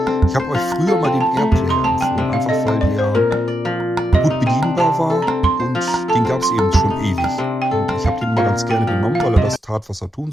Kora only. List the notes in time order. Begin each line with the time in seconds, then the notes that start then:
Already playing: C3 D4 D#4 A4
0.07 C4
0.40 C5
0.54 F3 F4
0.87 A4
1.04 C4
1.37 A3
1.52 C3
1.69 D#4
1.84 C4
2.02 D4
2.18 C3 C4
2.49 A4
2.67 C4
3.15 A#2 A#4
3.48 D5
3.65 F3
3.98 D5
4.14 C3
4.30 D#4
4.46 C4
4.63 D4
4.78 C3 C4
5.10 A4
5.27 C4
5.60 C5
5.75 F3 F4
6.08 A4
6.25 C4
6.58 A4
6.73 C3
6.90 D#4
7.24 D4
7.38 C3 C4
7.71 A4
7.88 C4
8.21 F5
8.37 A#2 A#4
8.69 D5
8.87 F3
9.20 D5
9.36 C3
9.45 A5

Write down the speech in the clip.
Ich habe euch früher mal den Airplayer empfohlen, einfach weil der gut bedienbar war und den gab es eben schon ewig. Und ich habe den immer ganz gerne genommen, weil er das tat, was er tun